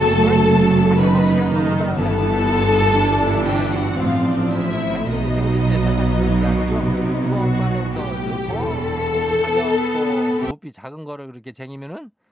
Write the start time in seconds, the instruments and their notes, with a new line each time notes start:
Already playing: double bass section F#1, cello section F#2, violin section A4 A5
0.02 viola section F#3 A3
0.98 viola section D#3 D#4, violin section B4 B5
1.48 viola section D#3
1.96 double bass section G1, cello section G2, viola section E3 B3, violin section A4 A5
2.46 viola section D3
2.94 viola section E3 D4
3.46 violin section G4 G5
3.71 violin section F#4 F#5
3.98 double bass section A1, cello section A2, viola section F3 C4, violin section F4 F5
4.26 violin section D4 D5
4.52 violin section E4 E5
5.07 double bass section B1, cello section B2, viola section F#3 B3, violin section D#4 D#5
6.22 cello section B2
6.79 cello section C3
7.35 cello section B2, violin section F#4
7.93 cello section A2, violin section G4
8.47 double bass section E1, cello section E2, violin section A4 G5
8.73 violin section B5
8.99 violin section E6
9.24 violin section G6
9.47 viola section B3, violin section E6
9.71 violin section B5
9.95 violin section G5
10.19 violin section B5
10.41 double bass section C2, cello section C3, viola section C4, violin section G4 E5